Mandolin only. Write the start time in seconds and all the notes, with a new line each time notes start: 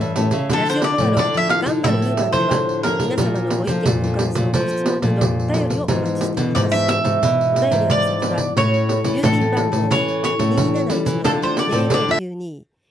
0.53 A4
0.70 C5
0.84 D5
1.19 D5
1.37 E5
1.50 F5
1.84 E5
2.33 C5
2.83 A#4
6.55 D5
6.72 E5
6.89 E5
7.91 D5
8.58 C#5
9.25 A4
9.92 C#5
10.24 C#5
11.25 A4
11.43 C5
11.59 D5
11.94 D5
12.11 E5